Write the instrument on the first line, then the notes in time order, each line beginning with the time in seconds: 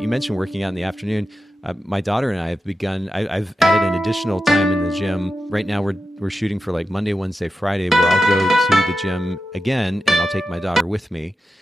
koto
Already playing: D4
3.62 E4
4.47 D4
7.92 B4
8.02 B4
8.11 B4
8.22 B4
8.31 B4
8.40 B4
8.50 B4
8.72 A4
10.08 D5
10.76 B4